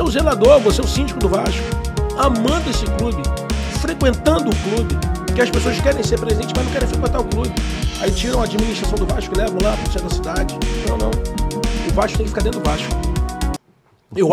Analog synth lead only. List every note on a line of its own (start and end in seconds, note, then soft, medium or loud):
0.70 0.82 D#4 medium
0.95 1.43 F4 medium
1.46 1.94 A#4 loud
1.97 2.23 G#4 loud
2.22 2.47 D#5 loud
2.48 2.72 D#5 loud
2.74 3.71 C#5 medium
4.77 5.01 F4 medium
5.03 5.42 F#4 loud
5.41 5.80 F4 loud
5.79 6.06 G#4 loud
6.05 7.57 F#4 loud
8.85 9.11 F4 medium
9.10 9.60 F#4 medium
9.61 10.08 G#4 loud
10.11 10.64 F#4 loud
10.62 11.12 A#4 loud
11.13 11.85 A#4 loud
12.91 13.14 F4 medium
13.16 13.56 F#4 loud